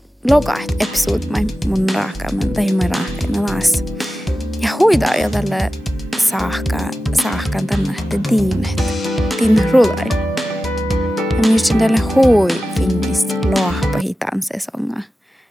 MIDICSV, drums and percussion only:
0, 0, Header, 1, 2, 480
1, 0, Start_track
1, 0, Key_signature, 1, "minor"
1, 0, Tempo, 530973
1, 260, Time_signature, 4, 2, 24, 8
1, 12668, End_track
2, 0, Start_track
2, 0, Title_t, "Drums"
2, 261, Note_on_c, 9, 36, 84
2, 261, Note_on_c, 9, 42, 65
2, 351, Note_off_c, 9, 36, 0
2, 351, Note_off_c, 9, 42, 0
2, 381, Note_on_c, 9, 42, 47
2, 471, Note_off_c, 9, 42, 0
2, 502, Note_on_c, 9, 42, 61
2, 593, Note_off_c, 9, 42, 0
2, 623, Note_on_c, 9, 36, 74
2, 623, Note_on_c, 9, 42, 51
2, 714, Note_off_c, 9, 36, 0
2, 714, Note_off_c, 9, 42, 0
2, 741, Note_on_c, 9, 38, 88
2, 741, Note_on_c, 9, 42, 87
2, 832, Note_off_c, 9, 38, 0
2, 832, Note_off_c, 9, 42, 0
2, 864, Note_on_c, 9, 42, 48
2, 954, Note_off_c, 9, 42, 0
2, 982, Note_on_c, 9, 36, 76
2, 983, Note_on_c, 9, 42, 76
2, 1072, Note_off_c, 9, 36, 0
2, 1074, Note_off_c, 9, 42, 0
2, 1103, Note_on_c, 9, 42, 50
2, 1194, Note_off_c, 9, 42, 0
2, 1223, Note_on_c, 9, 36, 77
2, 1224, Note_on_c, 9, 42, 83
2, 1314, Note_off_c, 9, 36, 0
2, 1315, Note_off_c, 9, 42, 0
2, 1345, Note_on_c, 9, 42, 47
2, 1436, Note_off_c, 9, 42, 0
2, 1464, Note_on_c, 9, 42, 68
2, 1465, Note_on_c, 9, 36, 76
2, 1554, Note_off_c, 9, 42, 0
2, 1555, Note_off_c, 9, 36, 0
2, 1587, Note_on_c, 9, 42, 47
2, 1678, Note_off_c, 9, 42, 0
2, 1703, Note_on_c, 9, 42, 67
2, 1704, Note_on_c, 9, 38, 98
2, 1793, Note_off_c, 9, 42, 0
2, 1795, Note_off_c, 9, 38, 0
2, 1822, Note_on_c, 9, 42, 45
2, 1913, Note_off_c, 9, 42, 0
2, 1943, Note_on_c, 9, 42, 52
2, 2033, Note_off_c, 9, 42, 0
2, 2066, Note_on_c, 9, 42, 45
2, 2157, Note_off_c, 9, 42, 0
2, 2182, Note_on_c, 9, 36, 85
2, 2183, Note_on_c, 9, 42, 64
2, 2273, Note_off_c, 9, 36, 0
2, 2273, Note_off_c, 9, 42, 0
2, 2303, Note_on_c, 9, 42, 43
2, 2393, Note_off_c, 9, 42, 0
2, 2424, Note_on_c, 9, 42, 65
2, 2514, Note_off_c, 9, 42, 0
2, 2541, Note_on_c, 9, 42, 52
2, 2543, Note_on_c, 9, 36, 79
2, 2631, Note_off_c, 9, 42, 0
2, 2634, Note_off_c, 9, 36, 0
2, 2657, Note_on_c, 9, 38, 89
2, 2657, Note_on_c, 9, 42, 92
2, 2748, Note_off_c, 9, 38, 0
2, 2748, Note_off_c, 9, 42, 0
2, 2780, Note_on_c, 9, 42, 45
2, 2871, Note_off_c, 9, 42, 0
2, 2900, Note_on_c, 9, 36, 75
2, 2900, Note_on_c, 9, 42, 82
2, 2990, Note_off_c, 9, 36, 0
2, 2991, Note_off_c, 9, 42, 0
2, 3021, Note_on_c, 9, 42, 51
2, 3111, Note_off_c, 9, 42, 0
2, 3142, Note_on_c, 9, 42, 84
2, 3233, Note_off_c, 9, 42, 0
2, 3263, Note_on_c, 9, 42, 44
2, 3353, Note_off_c, 9, 42, 0
2, 3380, Note_on_c, 9, 42, 70
2, 3383, Note_on_c, 9, 36, 75
2, 3470, Note_off_c, 9, 42, 0
2, 3473, Note_off_c, 9, 36, 0
2, 3501, Note_on_c, 9, 42, 50
2, 3592, Note_off_c, 9, 42, 0
2, 3619, Note_on_c, 9, 42, 73
2, 3620, Note_on_c, 9, 38, 93
2, 3709, Note_off_c, 9, 42, 0
2, 3710, Note_off_c, 9, 38, 0
2, 3739, Note_on_c, 9, 42, 43
2, 3830, Note_off_c, 9, 42, 0
2, 3861, Note_on_c, 9, 42, 52
2, 3862, Note_on_c, 9, 36, 89
2, 3951, Note_off_c, 9, 42, 0
2, 3952, Note_off_c, 9, 36, 0
2, 3982, Note_on_c, 9, 42, 48
2, 4073, Note_off_c, 9, 42, 0
2, 4099, Note_on_c, 9, 42, 67
2, 4190, Note_off_c, 9, 42, 0
2, 4221, Note_on_c, 9, 42, 47
2, 4311, Note_off_c, 9, 42, 0
2, 4340, Note_on_c, 9, 42, 65
2, 4431, Note_off_c, 9, 42, 0
2, 4460, Note_on_c, 9, 42, 50
2, 4463, Note_on_c, 9, 36, 81
2, 4551, Note_off_c, 9, 42, 0
2, 4553, Note_off_c, 9, 36, 0
2, 4577, Note_on_c, 9, 38, 95
2, 4577, Note_on_c, 9, 42, 93
2, 4667, Note_off_c, 9, 38, 0
2, 4667, Note_off_c, 9, 42, 0
2, 4702, Note_on_c, 9, 42, 50
2, 4793, Note_off_c, 9, 42, 0
2, 4819, Note_on_c, 9, 42, 78
2, 4821, Note_on_c, 9, 36, 73
2, 4910, Note_off_c, 9, 42, 0
2, 4911, Note_off_c, 9, 36, 0
2, 4939, Note_on_c, 9, 42, 49
2, 5029, Note_off_c, 9, 42, 0
2, 5061, Note_on_c, 9, 42, 82
2, 5062, Note_on_c, 9, 36, 79
2, 5151, Note_off_c, 9, 42, 0
2, 5153, Note_off_c, 9, 36, 0
2, 5181, Note_on_c, 9, 42, 47
2, 5271, Note_off_c, 9, 42, 0
2, 5297, Note_on_c, 9, 42, 73
2, 5303, Note_on_c, 9, 36, 76
2, 5387, Note_off_c, 9, 42, 0
2, 5393, Note_off_c, 9, 36, 0
2, 5419, Note_on_c, 9, 42, 51
2, 5509, Note_off_c, 9, 42, 0
2, 5539, Note_on_c, 9, 42, 70
2, 5540, Note_on_c, 9, 38, 91
2, 5629, Note_off_c, 9, 42, 0
2, 5630, Note_off_c, 9, 38, 0
2, 5659, Note_on_c, 9, 42, 44
2, 5749, Note_off_c, 9, 42, 0
2, 5779, Note_on_c, 9, 42, 54
2, 5870, Note_off_c, 9, 42, 0
2, 5900, Note_on_c, 9, 42, 47
2, 5990, Note_off_c, 9, 42, 0
2, 6019, Note_on_c, 9, 42, 69
2, 6021, Note_on_c, 9, 36, 91
2, 6110, Note_off_c, 9, 42, 0
2, 6111, Note_off_c, 9, 36, 0
2, 6139, Note_on_c, 9, 42, 49
2, 6230, Note_off_c, 9, 42, 0
2, 6260, Note_on_c, 9, 42, 65
2, 6350, Note_off_c, 9, 42, 0
2, 6378, Note_on_c, 9, 42, 53
2, 6382, Note_on_c, 9, 36, 77
2, 6469, Note_off_c, 9, 42, 0
2, 6472, Note_off_c, 9, 36, 0
2, 6496, Note_on_c, 9, 38, 94
2, 6496, Note_on_c, 9, 42, 91
2, 6587, Note_off_c, 9, 38, 0
2, 6587, Note_off_c, 9, 42, 0
2, 6620, Note_on_c, 9, 42, 50
2, 6710, Note_off_c, 9, 42, 0
2, 6738, Note_on_c, 9, 42, 79
2, 6739, Note_on_c, 9, 36, 78
2, 6828, Note_off_c, 9, 42, 0
2, 6830, Note_off_c, 9, 36, 0
2, 6857, Note_on_c, 9, 42, 54
2, 6948, Note_off_c, 9, 42, 0
2, 6977, Note_on_c, 9, 38, 48
2, 6978, Note_on_c, 9, 42, 80
2, 6980, Note_on_c, 9, 36, 85
2, 7067, Note_off_c, 9, 38, 0
2, 7068, Note_off_c, 9, 42, 0
2, 7070, Note_off_c, 9, 36, 0
2, 7098, Note_on_c, 9, 42, 46
2, 7189, Note_off_c, 9, 42, 0
2, 7215, Note_on_c, 9, 42, 72
2, 7217, Note_on_c, 9, 48, 60
2, 7306, Note_off_c, 9, 42, 0
2, 7307, Note_off_c, 9, 48, 0
2, 7336, Note_on_c, 9, 48, 60
2, 7338, Note_on_c, 9, 42, 51
2, 7427, Note_off_c, 9, 48, 0
2, 7428, Note_off_c, 9, 42, 0
2, 7454, Note_on_c, 9, 42, 71
2, 7455, Note_on_c, 9, 47, 72
2, 7544, Note_off_c, 9, 42, 0
2, 7545, Note_off_c, 9, 47, 0
2, 7576, Note_on_c, 9, 42, 43
2, 7667, Note_off_c, 9, 42, 0
2, 7696, Note_on_c, 9, 42, 55
2, 7696, Note_on_c, 9, 43, 77
2, 7786, Note_off_c, 9, 42, 0
2, 7787, Note_off_c, 9, 43, 0
2, 7815, Note_on_c, 9, 43, 71
2, 7817, Note_on_c, 9, 42, 49
2, 7906, Note_off_c, 9, 43, 0
2, 7907, Note_off_c, 9, 42, 0
2, 7936, Note_on_c, 9, 42, 70
2, 7936, Note_on_c, 9, 49, 78
2, 7938, Note_on_c, 9, 36, 92
2, 8027, Note_off_c, 9, 42, 0
2, 8027, Note_off_c, 9, 49, 0
2, 8029, Note_off_c, 9, 36, 0
2, 8176, Note_on_c, 9, 42, 70
2, 8266, Note_off_c, 9, 42, 0
2, 8300, Note_on_c, 9, 36, 82
2, 8390, Note_off_c, 9, 36, 0
2, 8415, Note_on_c, 9, 38, 94
2, 8415, Note_on_c, 9, 42, 90
2, 8505, Note_off_c, 9, 38, 0
2, 8505, Note_off_c, 9, 42, 0
2, 8657, Note_on_c, 9, 42, 81
2, 8658, Note_on_c, 9, 36, 81
2, 8747, Note_off_c, 9, 42, 0
2, 8748, Note_off_c, 9, 36, 0
2, 8897, Note_on_c, 9, 42, 85
2, 8988, Note_off_c, 9, 42, 0
2, 9018, Note_on_c, 9, 42, 48
2, 9108, Note_off_c, 9, 42, 0
2, 9137, Note_on_c, 9, 42, 79
2, 9141, Note_on_c, 9, 36, 83
2, 9228, Note_off_c, 9, 42, 0
2, 9231, Note_off_c, 9, 36, 0
2, 9378, Note_on_c, 9, 42, 79
2, 9379, Note_on_c, 9, 38, 102
2, 9468, Note_off_c, 9, 42, 0
2, 9469, Note_off_c, 9, 38, 0
2, 9620, Note_on_c, 9, 42, 54
2, 9710, Note_off_c, 9, 42, 0
2, 9741, Note_on_c, 9, 42, 53
2, 9832, Note_off_c, 9, 42, 0
2, 9859, Note_on_c, 9, 36, 96
2, 9859, Note_on_c, 9, 42, 69
2, 9949, Note_off_c, 9, 42, 0
2, 9950, Note_off_c, 9, 36, 0
2, 10100, Note_on_c, 9, 42, 68
2, 10191, Note_off_c, 9, 42, 0
2, 10222, Note_on_c, 9, 36, 84
2, 10312, Note_off_c, 9, 36, 0
2, 10338, Note_on_c, 9, 38, 101
2, 10338, Note_on_c, 9, 42, 96
2, 10429, Note_off_c, 9, 38, 0
2, 10429, Note_off_c, 9, 42, 0
2, 10579, Note_on_c, 9, 36, 77
2, 10580, Note_on_c, 9, 42, 78
2, 10669, Note_off_c, 9, 36, 0
2, 10670, Note_off_c, 9, 42, 0
2, 10819, Note_on_c, 9, 42, 88
2, 10820, Note_on_c, 9, 36, 81
2, 10910, Note_off_c, 9, 36, 0
2, 10910, Note_off_c, 9, 42, 0
2, 10939, Note_on_c, 9, 42, 50
2, 11030, Note_off_c, 9, 42, 0
2, 11055, Note_on_c, 9, 42, 79
2, 11060, Note_on_c, 9, 36, 80
2, 11146, Note_off_c, 9, 42, 0
2, 11150, Note_off_c, 9, 36, 0
2, 11296, Note_on_c, 9, 42, 78
2, 11297, Note_on_c, 9, 38, 98
2, 11387, Note_off_c, 9, 42, 0
2, 11388, Note_off_c, 9, 38, 0
2, 11540, Note_on_c, 9, 36, 97
2, 11540, Note_on_c, 9, 42, 56
2, 11630, Note_off_c, 9, 36, 0
2, 11630, Note_off_c, 9, 42, 0
2, 11661, Note_on_c, 9, 42, 54
2, 11751, Note_off_c, 9, 42, 0
2, 11780, Note_on_c, 9, 42, 70
2, 11871, Note_off_c, 9, 42, 0
2, 12020, Note_on_c, 9, 42, 65
2, 12110, Note_off_c, 9, 42, 0
2, 12141, Note_on_c, 9, 36, 87
2, 12232, Note_off_c, 9, 36, 0
2, 12258, Note_on_c, 9, 38, 94
2, 12258, Note_on_c, 9, 42, 96
2, 12349, Note_off_c, 9, 38, 0
2, 12349, Note_off_c, 9, 42, 0
2, 12500, Note_on_c, 9, 36, 81
2, 12500, Note_on_c, 9, 42, 78
2, 12590, Note_off_c, 9, 36, 0
2, 12590, Note_off_c, 9, 42, 0
2, 12668, End_track
0, 0, End_of_file